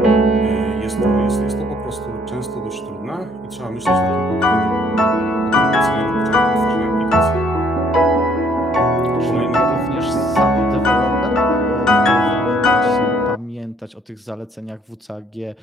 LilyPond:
\new Staff \with { instrumentName = "Grand piano" } { \time 4/4 \key fis \minor \tempo 4 = 75 << { a4 gis2 r4 | \tuplet 3/2 { <cis'' fis'' a'' cis'''>4 <fis'' b'' d''' fis'''>8~ <fis'' b'' d''' fis'''>8 <e'' a'' cis''' e'''>4 } <fis'' b'' d''' fis'''>16 <gis'' cis''' e''' gis'''>8. <fis'' b'' d''' fis'''>4 | <e'' a'' cis''' e'''>4 <b' e'' gis'' b''>4 <cis'' fis'' a'' cis'''>4 <e'' a'' cis''' e'''>4 | \tuplet 3/2 { <cis'' fis'' a'' cis'''>4 <fis'' b'' dis''' fis'''>8~ <fis'' b'' dis''' fis'''>8 <e'' a'' cis''' e'''>4 } <fis'' b'' dis''' fis'''>16 <gis'' cis''' e''' gis'''>8. <fis'' b'' dis''' fis'''>4 | } \\ { <cis, fis' b' cis'' gis''>4 <cis, fis' b' cis'' gis''>2. | fis,16 gis'16 e'16 a16 b16 a16 e'16 a16 cis16 gis'16 e'16 a16 b16 a16 e'16 a16 | e,16 fis'16 e'16 cis'16 d'16 cis'16 e'16 cis'16 b,16 fis'16 e'16 cis'16 d'16 cis'16 e'16 cis'16 | cis,16 e'16 dis'16 b16 cis'16 b16 dis'16 b16 gis,16 e'16 dis'16 b16 cis'16 b16 dis'16 b16 | } >> }